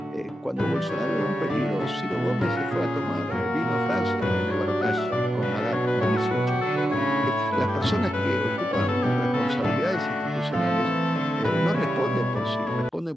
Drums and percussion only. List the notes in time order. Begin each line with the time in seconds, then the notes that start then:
0.29 frame drum
0.60 frame drum
1.51 frame drum
1.81 frame drum
2.11 frame drum
2.41 frame drum
3.32 frame drum
3.62 frame drum
3.93 frame drum
4.22 frame drum
5.13 frame drum
5.43 frame drum
5.73 frame drum
6.03 frame drum
6.93 frame drum
7.23 frame drum
7.53 frame drum
7.84 frame drum
8.74 frame drum
9.04 frame drum
9.35 frame drum
9.64 frame drum
10.55 frame drum
10.85 frame drum
11.15 frame drum
11.45 frame drum
12.37 frame drum
12.67 frame drum